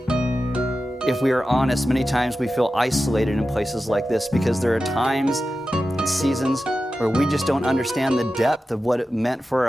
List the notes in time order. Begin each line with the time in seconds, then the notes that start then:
0.08 B1 B3 D#5
0.55 F#4 B4 D#5 F5
1.01 F#4 B4 D#5
1.50 C#2 C#4
1.98 B4 C#5 F5
2.45 B4 C#5 F5
2.91 C#2 C#4
3.40 B4 C#5 F5
3.88 B4 C#5 D#5 F5
4.12 C#5
4.33 F#2 F#3
4.80 D#4 F#4 A#4
5.05 G#4
5.27 D#4 F#4 A#4
5.67 D#5
5.72 F#2 F#3 C#5
5.99 D#5
6.19 D#4 F#4 A#4
6.45 C#5
6.66 D#4 F#4 A#4 F#5
6.93 F5
7.14 F#2 F#3 D#5
7.41 C#5
7.60 F4 F#4 A#4
7.89 B4
8.06 F4 F#4 A#4 D#5
8.11 C#5
8.35 A#4
8.52 A#4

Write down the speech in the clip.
if we are honest, many times we feel isolated in places like this because there are times and seasons where we just don't understand the depth of what it meant for our